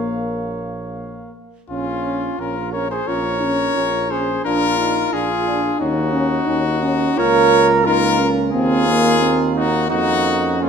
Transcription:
Already playing: A#1 A#3 C#5 F5
1.69 A#1 C#4 F4
2.04 C#4
2.38 A#1 C#4 F4 A#4
2.72 C#4 A#4 C#5
2.90 G#4 C5
3.07 A#1 C#4 F4 A#4 C#5
3.42 C#4
3.76 A#1 C#4 F4
4.10 C#4 G#4 C5
4.45 A#1 D4 F4 A#4
4.79 D4 D#4
5.12 A#1 D4 F4 G#4
5.46 D4
5.78 D#2 C#4 D#4 F#4
6.13 C#4
6.47 D#2 C#4 D#4
6.82 C#4
7.18 C#2 A#3 F4 A#4 C#5
7.86 A#3 D#4 F4 A#4
8.20 C#4
8.52 D#2 A#3 C4 F4 G#4
8.88 A#3
9.21 C4
9.55 D#4 F#4
9.89 F2 A#3 C#4 D#4 F#4
10.60 A#3 C#4 F4

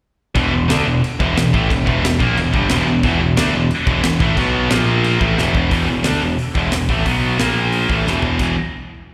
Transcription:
0.35 E1 E2 B2 E3, kick, crash
0.52 E1 E2 B2
0.68 D2 D3 A3 D4, snare, crash
0.85 E1 E2 B2
1.04 crash
1.19 E1 E2 B2 E3, kick
1.37 E1 E2 B2, snare, crash
1.53 A1 A2 E3 A3, kick
1.70 E1 E2 B2, kick, crash
1.85 E1 E2 B2 E3, kick
2.03 E1 E2 B2, snare, crash
2.19 A#1 A#2 F3 A#3, kick
2.36 E1 E2 B2, crash
2.53 G1 G2 D3 G3, kick
2.69 E1 E2 B2 E3, snare, crash
2.86 E1 E2 B2
3.03 E1 E2 B2 E3, kick, crash
3.19 E1 E2 B2
3.37 D2 D3 A3 D4, snare, crash
3.53 E1 E2 B2
3.71 crash
3.86 E1 E2 B2 E3, kick
4.03 E1 E2 B2, snare, crash
4.19 A1 A2 E3 A3, kick
4.36 B1 B2 F#3 B3, kick, crash
4.70 A#1 A#2 F3 A#3, snare, crash
5.04 crash
5.21 A1 A2 E3 A3, kick
5.37 E1 E2 B2 E3, snare
5.55 kick
5.71 E1 E2 B2 E3, kick, open hi-hat
5.88 E1 E2 B2
6.03 D2 D3 A3 D4, snare, open hi-hat
6.21 E1 E2 B2
6.38 open hi-hat
6.55 E1 E2 B2 E3, kick
6.72 E1 E2 B2, snare, open hi-hat
6.89 A1 A2 E3 A3, kick
7.05 B1 B2 F#3 B3, kick, open hi-hat
7.37 A#1 A#2 F3 A#3, snare, open hi-hat
7.72 open hi-hat
7.89 A1 A2 E3 A3, kick
8.06 E1 E2 B2 E3, snare
8.22 floor tom
8.39 E1 E2 B2 E3, kick, crash

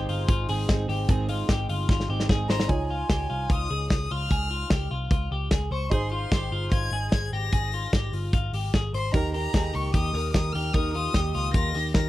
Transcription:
Already playing: G#3 C4 D#4 G#4 C5
0.09 G1 F4, open hi-hat
0.28 G#1 F4, kick, closed hi-hat
0.49 G#1 G#3 C4 D#4 G#4, open hi-hat
0.69 G#1 G#3 C4 D#4 G#4, kick, snare, closed hi-hat
0.88 G#1 G#3 C4 D#4 G4 G#4, open hi-hat
1.09 G#1 G#2 D#3 G#3 C4 D#4 G#4, kick, closed hi-hat
1.29 G#3 C4 D#4 F4 G#4, open hi-hat
1.48 G#1 G#3 C4 D#4 G4 G#4, kick, snare, closed hi-hat
1.69 G1 F4, open hi-hat
1.89 G#1 F4, kick, snare
2.00 snare
2.08 G#1 G#3 C4 D#4 G4 G#4
2.20 snare
2.29 G#1 G#3 C4 D#4 G#4, kick, snare
2.49 G#1 G#3 C4 D#4 G#4 C5 A#5, snare
2.60 snare
2.67 C#2 D#4 F4 G#4 C#5 G#5, kick, closed hi-hat
2.88 F4 G#5
3.09 C#2 G4, kick, snare, closed hi-hat
3.30 C2 F4
3.50 C#2 F4 D#6, kick, closed hi-hat
3.71 C#2 G#4
3.90 C#2 D#6, kick, snare, closed hi-hat
4.11 C#2 F4 F6
4.31 C#2 G#4, kick, closed hi-hat
4.51 F4
4.70 C#2 G4, kick, snare, closed hi-hat
4.91 C2 F4
5.11 C#2 F4, kick, closed hi-hat
5.31 C#2 G4
5.51 C#2 G#4, kick, snare, closed hi-hat
5.71 C#2 C5 C#6
5.90 G#1 D#4 G#4 C5 C6, kick, closed hi-hat
6.12 F4 C6
6.32 G#1 G4, kick, snare, closed hi-hat
6.51 G1 F4
6.71 G#1 F4 G#6, kick, closed hi-hat
6.91 G#1 G#4
7.12 G#1 G#6, kick, snare, closed hi-hat
7.32 G#1 G4 A#6
7.52 G#1 G#4, kick, closed hi-hat
7.72 F4, open hi-hat
7.93 G#1 G4, kick, snare, closed hi-hat
8.13 G1 F4, open hi-hat
8.33 G#1 F4, kick, closed hi-hat
8.53 G#1 G4, open hi-hat
8.74 G#1 G#4, kick, snare, closed hi-hat
8.93 G#1 C5 C6, open hi-hat
9.12 D#2 D#3 A#3 D#4 G4 A#4 A#5, kick, closed hi-hat
9.33 D#4 G4 A#4 A#5, open hi-hat
9.53 D#2 D#3 A#3 D#4 G4 G#4 A#4, kick, snare, closed hi-hat
9.74 C#2 G4 C#6, open hi-hat
9.93 D#2 A#3 D#4 G4 A#4 D#6, kick, closed hi-hat
10.13 D#2 D#4 A#4, open hi-hat
10.33 D#2 D#3 A#3 D#4 G4 A#4 D#6, kick, snare, closed hi-hat
10.52 D#2 D#4 G4 A#4 F6, open hi-hat
10.73 D#2 D#3 A#3 D#4 G4 A#4 D#6, kick, closed hi-hat
10.93 D#4 F4 G4 A#4 D#6, open hi-hat
11.13 D#2 D#3 A#3 D#4 G4 A#4, kick, snare, closed hi-hat
11.34 C#2 F4 D#6, open hi-hat
11.53 D#2 A#3 D#4 F4 G4 A#4 A#6, kick, closed hi-hat
11.73 D#2 D#4 G4 A#4, open hi-hat
11.94 D#2 D#3 A#3 D#4 G4 A#4 A#6, kick, snare, closed hi-hat

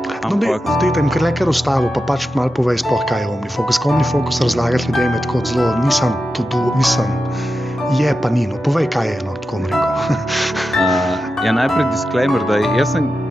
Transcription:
Already playing: D2 A3 C#4 F#4 A4 B4 D5 E5 F#5 A5 B5 D6
0.06 C#4
0.37 A3
0.64 E1 E2 G3 B3 E4 D5 A5 D6
1.77 C#5 G5 C#6
2.83 A4 E5 A5
3.56 B4 F#5 B5
3.89 E1 E2 D5 A5 D6
4.17 B2
4.42 E3
4.70 G3
4.93 B3 G5 D6 G6
5.20 F#4
5.43 E4
5.57 E5 B5 E6
5.66 G4
5.87 E4 D5 A5 D6
6.14 F#4
6.36 B3
6.51 B4 F#5 B5
6.61 G3
6.83 B1 C#5 G5 C#6
7.10 F#2
7.32 F#3
7.58 B3
7.78 D4 D5 A5 D6
8.05 F#4
8.31 D4
8.55 B4
8.80 F#4
9.04 D4
9.29 B3
9.51 F#3
9.72 D2 E5 B5 E6
9.99 A2
10.24 F#3
10.51 A3
10.73 C#4 A5 E6 A6
11.00 F#4
11.24 C#4
11.37 F#5 C#6 F#6
11.47 A4
11.69 F#2 E5 B5 E6
11.94 C#3
12.18 F#3
12.28 C#5 G#5 C#6
12.40 A3
12.62 B1 D5 A5 D6
12.87 F#2
13.14 F#3

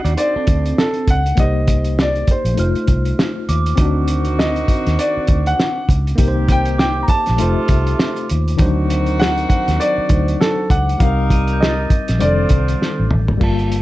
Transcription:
Already playing: C4 D4 D#4 F#4 F#5 C7
0.05 D#2 F#4 D5, closed hi-hat
0.17 D#4 C5 D5, closed hi-hat
0.36 C4 A4, muted fingered electric bass stroke
0.47 D2, kick, closed hi-hat
0.66 closed hi-hat
0.78 A4, snare
0.94 closed hi-hat
1.08 C#2 F#5, kick, closed hi-hat
1.26 closed hi-hat
1.35 C2 A#3 D#4, kick, closed hi-hat
1.40 G4 C5 D#5
1.68 kick, closed hi-hat
1.84 closed hi-hat
1.99 D5, snare
2.15 closed hi-hat
2.27 C5, muted fingered electric bass stroke, kick, closed hi-hat
2.45 A#1, closed hi-hat
2.54 F1 A3 D#4, closed hi-hat
2.59 F4 C5 F6
2.75 muted fingered electric bass stroke, closed hi-hat
2.87 C2, kick, closed hi-hat
3.05 closed hi-hat
3.19 snare
3.49 D#2 D6, closed hi-hat
3.66 closed hi-hat
3.75 D2 D#3 C4 D#4 F#4, kick, closed hi-hat
3.80 D4 F#4
4.08 closed hi-hat
4.25 closed hi-hat
4.39 D#5, snare
4.56 closed hi-hat
4.68 muted fingered electric bass stroke, kick, closed hi-hat
4.87 D#2, snare, closed hi-hat
4.99 D5, closed hi-hat
5.17 muted fingered electric bass stroke
5.27 D2, kick, closed hi-hat
5.46 F#5, closed hi-hat
5.60 snare
5.89 C#2, kick, closed hi-hat
6.07 closed hi-hat
6.16 C2 D#3 A#3 C4 D#4 G4, kick, closed hi-hat
6.22 A#4
6.28 C5
6.48 G5, kick, closed hi-hat
6.65 closed hi-hat
6.78 G5 D6, snare
7.03 A#5
7.08 A5, muted fingered electric bass stroke, kick, closed hi-hat
7.26 A#1, snare, closed hi-hat
7.36 C3 A3 D#4 F4, closed hi-hat
7.42 F1 C5
7.68 C2, kick, closed hi-hat
7.87 closed hi-hat
7.99 snare
8.16 closed hi-hat
8.30 D#2, closed hi-hat
8.48 closed hi-hat
8.56 D2 D#3 C4 D4 D#4 F#4, kick, closed hi-hat
8.62 F#3 C5
8.90 closed hi-hat
9.06 closed hi-hat
9.20 F#5, snare
9.38 closed hi-hat
9.49 F#5, muted fingered electric bass stroke, kick, closed hi-hat
9.68 D#2, snare, closed hi-hat
9.80 D5, closed hi-hat
9.98 muted fingered electric bass stroke
10.09 D2 F#3 D4 D#4 C5, kick, closed hi-hat
10.28 closed hi-hat
10.41 A4, snare
10.70 C#2 F#5 D6, kick, closed hi-hat
10.89 closed hi-hat
10.98 C2 G3 C4 D#4 A#4 F5, kick, closed hi-hat
11.04 A#4
11.30 D#7, kick, closed hi-hat
11.47 closed hi-hat
11.53 G6
11.61 D#5, snare
11.69 A6
11.90 muted fingered electric bass stroke, kick, closed hi-hat
12.08 A#1, snare, closed hi-hat
12.18 F1 D3 G3 C4 D4 F4 D5, closed hi-hat
12.23 D#3 A4
12.49 C2, kick, closed hi-hat
12.68 closed hi-hat
12.82 snare
12.99 A1
13.11 A1, mid tom
13.28 G#1, floor tom
13.38 G1 G3 A#3, kick, crash
13.42 F4 A5
13.59 closed hi-hat
13.72 closed hi-hat

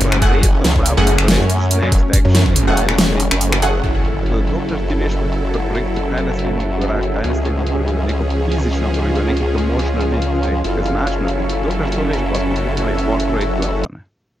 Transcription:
Already playing: F#3 A3 C#4
0.01 F#1, closed hi-hat
0.12 finger snap
0.22 A3 G#4 F#5, kick, closed hi-hat
0.33 F#1
0.43 F#1, kick, closed hi-hat
0.64 C#2, snare, closed hi-hat
0.76 kick
0.86 closed hi-hat
0.97 F#1 A3 G#4 F#5
1.07 closed hi-hat
1.18 F#1, finger snap
1.28 snare, closed hi-hat
1.40 F#2
1.50 closed hi-hat
1.71 closed hi-hat
1.82 F#2
1.92 F#1, kick, closed hi-hat
2.13 kick, closed hi-hat
2.25 F#2
2.35 snare, closed hi-hat
2.46 kick
2.56 closed hi-hat
2.67 E1 A3 G#4 F#5
2.77 closed hi-hat
2.89 finger snap
2.98 snare, closed hi-hat
3.20 closed hi-hat
3.31 F#1, finger snap
3.41 closed hi-hat
3.52 finger snap
3.62 A3 G#4 F#5, closed hi-hat
3.84 F#1 F#3 E4 A4, closed hi-hat, impact
4.03 F#4, closed hi-hat
4.21 A4
4.26 closed hi-hat
4.47 E5, closed hi-hat
4.69 closed hi-hat
4.90 closed hi-hat
5.11 closed hi-hat
5.33 closed hi-hat
5.54 closed hi-hat
5.75 closed hi-hat
5.96 closed hi-hat
6.18 closed hi-hat
6.39 closed hi-hat
6.60 closed hi-hat
6.81 closed hi-hat
7.03 closed hi-hat
7.24 C#2 F3 C#4 G#4, closed hi-hat
7.34 F4
7.45 closed hi-hat
7.67 closed hi-hat
7.79 G#4
7.88 closed hi-hat
7.96 F5
8.09 closed hi-hat
8.30 closed hi-hat
8.52 closed hi-hat
8.73 closed hi-hat
8.94 closed hi-hat
9.15 closed hi-hat
9.37 closed hi-hat
9.58 closed hi-hat
9.79 closed hi-hat
10.01 closed hi-hat
10.22 closed hi-hat
10.43 closed hi-hat
10.64 F#1 F#3 E4 A4, closed hi-hat
10.71 F#4
10.86 closed hi-hat
11.07 E5, closed hi-hat
11.28 A4, closed hi-hat
11.49 closed hi-hat
11.71 closed hi-hat
11.92 closed hi-hat
12.13 closed hi-hat
12.35 closed hi-hat
12.56 closed hi-hat
12.77 closed hi-hat
12.98 closed hi-hat
13.20 closed hi-hat
13.41 closed hi-hat
13.62 closed hi-hat

